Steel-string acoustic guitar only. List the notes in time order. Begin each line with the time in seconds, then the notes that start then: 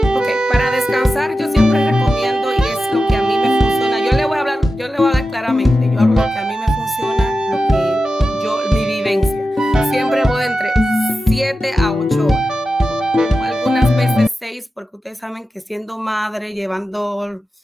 Already playing: G4
0.04 G2
0.53 D3
0.88 G4
1.06 G2
1.39 D4
1.56 A2
1.90 B2
2.06 C3
2.58 E3
2.92 E4
3.10 G2
3.44 C4
3.61 E3
4.12 C3
4.63 E3
4.99 E4
5.14 G2
5.48 C4
5.65 B2
5.98 A2
6.16 G2
6.69 D3
7.02 G4
7.19 G2
7.53 D4
7.69 D3
8.20 G2
8.72 D3
9.05 G4
9.23 G2
9.57 D4
9.75 D3
10.24 D3
10.76 A3
11.09 F#4
11.26 A2
11.60 F#4
11.77 E3
12.11 D3
12.29 C3
12.80 E3
13.14 E4
13.29 G2
13.66 C4
13.82 B2
14.15 A2